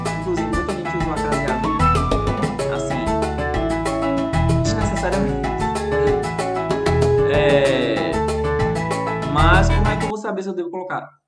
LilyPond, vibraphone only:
\new Staff \with { instrumentName = "Vibraphone" } { \time 4/4 \key a \major \tempo 4 = 190 r1 | r1 | r8 <e' e''>4. <fis' fis''>4 <e' e''>4 | <e' e''>8 <cis' cis''>8 <e' e''>8 <e' e''>2 r8 |
r8 <fis' fis''>4. <gis' gis''>8 <gis' gis''>8 <fis' fis''>4 | <fis' fis''>8 <e' e''>8 <gis' gis''>4 <gis' gis''>4. r8 | <e' e''>4. <a' a''>8 <a' a''>8 <a' a''>8 <a' a''>8 <b' b''>8~ | <b' b''>8 <a' a''>8 <e' e''>8 <e' e''>4 r4. | }